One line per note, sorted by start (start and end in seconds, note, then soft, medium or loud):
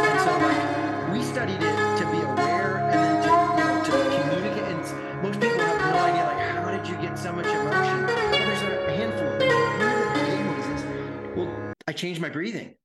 0.00 3.26 C#2 medium
0.00 0.38 G#2 medium
0.00 1.01 C#3 medium
0.00 0.14 G#4 medium
0.14 0.26 F#4 medium
0.26 0.39 F4 medium
0.39 1.42 G#2 medium
0.39 0.51 D#4 medium
0.51 1.11 C#4 medium
1.01 2.02 C#3 medium
1.42 3.90 G#2 medium
1.61 1.76 G#4 medium
1.77 2.37 G#4 medium
2.02 2.63 C#3 medium
2.37 2.92 F4 medium
2.63 4.52 C#3 medium
2.93 3.23 D#4 medium
3.24 5.76 C#2 medium
3.24 3.57 F4 medium
3.57 3.91 D#4 medium
3.90 6.37 G#2 medium
3.90 4.18 C4 medium
4.18 4.99 C#4 medium
4.52 5.13 C#3 medium
5.13 6.99 C#3 medium
5.42 5.56 A#4 medium
5.59 5.78 G#4 medium
5.76 8.24 C#2 soft
5.76 5.93 F#4 medium
5.94 7.14 F4 medium
6.37 8.85 G#2 medium
6.99 7.63 C#3 soft
7.44 7.71 G#4 medium
7.63 9.48 C#3 medium
7.72 8.05 F#4 medium
8.08 8.16 A#4 medium
8.16 8.33 G#4 medium
8.24 10.71 C#2 medium
8.32 9.11 C#5 medium
8.85 11.33 G#2 medium
9.40 9.49 C5 medium
9.48 10.08 C#3 medium
9.48 9.79 A#4 medium
9.80 10.16 G#4 medium
10.08 11.73 C#3 medium
10.15 11.05 C#4 medium
10.72 11.73 C#2 medium
11.33 11.73 G#2 medium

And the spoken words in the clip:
And so, like, we studied it to be aware and then to you know to communicate. And most people have no idea like how did you get so much emotion? Well there's a handful of things but one of the big ones is well i changed my breathing.